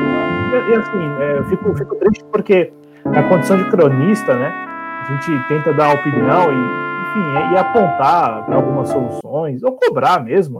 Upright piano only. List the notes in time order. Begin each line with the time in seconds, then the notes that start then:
Already playing: D3
0.02 A3 C4
0.09 F4 D#5
0.19 E5
3.05 C#3 G#3
3.13 B3 D#4
3.21 E4 D#5
6.13 D3 A3
6.20 C4
6.24 E4 E5
6.30 F4
7.36 G5
7.74 F5
8.48 D3 A3 C4 E5
8.53 F4 D5
8.90 E5